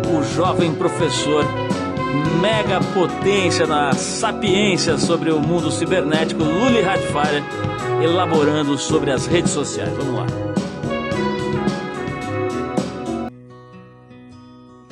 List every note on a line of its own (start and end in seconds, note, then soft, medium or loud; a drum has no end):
0.00 0.26 A2 loud
0.00 2.26 A2 medium
0.00 0.31 A3 medium
0.00 1.93 B3 medium
0.00 1.93 C4 medium
0.00 1.94 E4 medium
0.00 1.95 F#4 medium
0.00 2.21 F#4 medium
0.00 2.23 F#5 medium
0.00 2.23 C6 medium
0.00 2.22 E6 medium
0.00 kick loud
0.04 1.15 E4 medium
0.04 closed hi-hat medium
0.31 0.76 A2 medium
0.31 0.88 F#3 medium
0.31 kick medium
0.31 closed hi-hat medium
0.45 kick loud
0.45 snare soft
0.45 closed hi-hat soft
0.59 1.41 C4 medium
0.59 0.69 G#4 medium
0.59 snare loud
0.59 closed hi-hat medium
0.80 1.00 A4 medium
0.87 1.09 B2 medium
0.87 1.69 F#3 medium
0.87 closed hi-hat medium
0.99 1.19 B4 loud
0.99 kick medium
0.99 closed hi-hat soft
1.14 1.37 E2 medium
1.14 2.25 E4 medium
1.14 1.35 C5 loud
1.14 closed hi-hat loud
1.36 1.52 C5 loud
1.42 1.65 A2 medium
1.42 1.97 C4 medium
1.42 kick loud
1.42 closed hi-hat medium
1.55 1.74 B4 medium
1.70 1.92 F#2 loud
1.70 2.80 F#3 medium
1.70 1.90 A4 medium
1.70 snare loud
1.70 closed hi-hat medium
1.91 1.98 C5 medium
1.97 2.31 C4 medium
1.97 2.27 C5 medium
1.97 kick loud
1.97 open hi-hat soft
2.23 2.47 C#2 loud
2.23 4.46 C#3 medium
2.23 4.42 B3 medium
2.23 4.43 D#4 medium
2.23 3.08 E4 medium
2.23 4.44 E4 medium
2.23 2.67 B4 loud
2.23 13.29 B4 medium
2.23 6.65 F#5 medium
2.23 13.29 D#6 medium
2.23 8.86 E6 medium
2.23 kick loud
2.23 crash medium
2.28 4.44 F#4 medium
2.53 3.11 C#2 medium
2.53 3.64 B3 medium
2.53 kick medium
2.53 closed hi-hat medium
2.66 3.10 G#4 medium
2.66 kick loud
2.66 snare soft
2.66 closed hi-hat soft
2.81 3.35 F#3 medium
2.81 snare loud
2.81 closed hi-hat medium
3.09 3.31 E2 medium
3.09 4.48 E4 medium
3.09 3.92 F#4 medium
3.09 closed hi-hat medium
3.22 kick medium
3.22 closed hi-hat soft
3.36 3.59 G#2 medium
3.36 3.91 F#3 medium
3.36 closed hi-hat medium
3.64 3.86 E2 medium
3.64 4.19 B3 medium
3.64 closed hi-hat medium
3.92 4.14 E2 loud
3.92 5.02 F#3 medium
3.92 snare loud
3.92 closed hi-hat medium
4.20 4.42 D#2 medium
4.20 4.75 B3 medium
4.20 closed hi-hat medium
4.45 4.69 C#2 loud
4.45 6.69 C#3 medium
4.45 6.64 B3 medium
4.45 6.65 D#4 medium
4.45 5.31 E4 medium
4.45 6.66 E4 medium
4.45 kick loud
4.45 closed hi-hat medium
4.50 6.66 F#4 medium
4.75 5.20 C#2 medium
4.75 5.86 B3 medium
4.75 closed hi-hat medium
4.88 kick loud
4.88 snare soft
4.88 closed hi-hat soft
5.03 5.57 F#3 medium
5.03 snare loud
5.03 closed hi-hat medium
5.30 5.52 D#2 medium
5.30 6.95 E4 medium
5.30 closed hi-hat medium
5.43 kick medium
5.58 5.80 G#2 medium
5.58 6.12 F#3 medium
5.58 closed hi-hat medium
5.86 6.08 E2 medium
5.86 6.41 B3 medium
5.86 closed hi-hat medium
6.13 6.36 C#2 loud
6.13 6.68 F#3 medium
6.13 snare loud
6.13 closed hi-hat medium
6.40 6.63 D#2 medium
6.40 7.24 B3 medium
6.40 kick loud
6.40 closed hi-hat medium
6.44 7.08 C#5 loud
6.66 6.91 E2 loud
6.66 8.90 E3 medium
6.66 8.85 B3 medium
6.66 8.86 D#4 medium
6.66 8.87 F#4 medium
6.66 7.52 G#4 medium
6.66 11.07 G#5 medium
6.66 kick loud
6.66 closed hi-hat medium
6.72 8.87 G#4 medium
6.96 7.40 E2 medium
6.96 8.07 D#4 medium
6.96 kick medium
6.96 closed hi-hat medium
7.10 7.28 B4 medium
7.10 kick loud
7.24 7.79 B3 medium
7.24 7.67 G#4 medium
7.24 snare loud
7.24 closed hi-hat medium
7.51 7.80 G#2 medium
7.51 8.90 G#4 medium
7.51 closed hi-hat medium
7.64 7.83 G#4 medium
7.64 kick loud
7.78 8.01 B2 medium
7.78 8.35 B3 medium
7.78 8.24 F#4 medium
7.78 closed hi-hat loud
8.06 8.29 G#2 medium
8.06 8.62 D#4 medium
8.06 closed hi-hat medium
8.22 8.38 A4 medium
8.34 8.56 G#2 medium
8.34 9.45 B3 medium
8.34 8.77 B4 medium
8.34 snare loud
8.34 closed hi-hat loud
8.63 9.17 D#4 medium
8.63 closed hi-hat medium
8.87 9.12 E2 loud
8.87 11.15 E3 medium
8.87 10.78 B3 medium
8.87 10.80 D#4 medium
8.87 10.80 F#4 medium
8.87 9.73 G#4 medium
8.87 11.09 F#6 medium
8.87 kick loud
8.87 closed hi-hat medium
8.92 10.81 G#4 medium
9.17 9.62 E2 medium
9.17 10.28 D#4 medium
9.17 kick medium
9.17 closed hi-hat medium
9.31 kick loud
9.31 snare soft
9.31 closed hi-hat soft
9.45 10.00 B3 medium
9.45 snare loud
9.45 closed hi-hat medium
9.73 9.95 G#2 medium
9.73 11.12 G#4 medium
9.73 closed hi-hat medium
9.86 kick medium
9.86 closed hi-hat soft
10.00 10.23 B2 medium
10.00 10.56 B3 medium
10.00 closed hi-hat medium
10.28 10.51 G#2 medium
10.28 10.83 D#4 medium
10.28 kick loud
10.28 closed hi-hat medium
10.56 10.78 E2 medium
10.56 11.67 B3 medium
10.56 snare loud
10.56 closed hi-hat medium
10.83 11.05 D#2 medium
10.83 11.09 B3 soft
10.83 11.38 D#4 medium
10.83 11.10 D#4 soft
10.83 11.12 F#4 soft
10.83 11.12 G#4 medium
10.83 kick loud
10.83 closed hi-hat medium
10.89 11.12 C#5 loud
11.10 11.33 C#2 loud
11.10 13.29 C#3 medium
11.10 13.28 B3 medium
11.10 13.29 D#4 medium
11.10 13.29 E4 medium
11.10 11.94 F#4 medium
11.10 13.29 F#5 medium
11.10 13.29 E6 medium
11.10 kick loud
11.10 closed hi-hat medium
11.15 13.29 F#4 medium
11.15 11.58 B4 loud
11.39 11.83 C#2 medium
11.39 12.49 E4 medium
11.39 kick medium
11.39 closed hi-hat medium
11.53 kick loud
11.53 closed hi-hat soft
11.57 11.99 G#4 medium
11.67 12.22 B3 medium
11.67 snare loud
11.67 closed hi-hat medium
11.94 12.17 E2 medium
11.94 13.29 F#4 medium
11.94 12.79 F#4 medium
11.94 closed hi-hat medium
12.07 kick medium
12.07 closed hi-hat soft
12.21 12.44 G#2 medium
12.21 12.77 B3 medium
12.21 closed hi-hat medium
12.49 12.72 E2 medium
12.49 13.05 E4 medium
12.49 closed hi-hat medium
12.77 12.99 E2 medium
12.77 13.29 B3 medium
12.77 snare loud
12.77 closed hi-hat loud
13.05 13.27 D#2 medium
13.05 13.29 E4 medium
13.05 closed hi-hat medium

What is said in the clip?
o jovem professor mega potência na sapiência sobre o mundo cibernético, Luli Radfire, elaborando sobre as redes sociais. Vamos lá.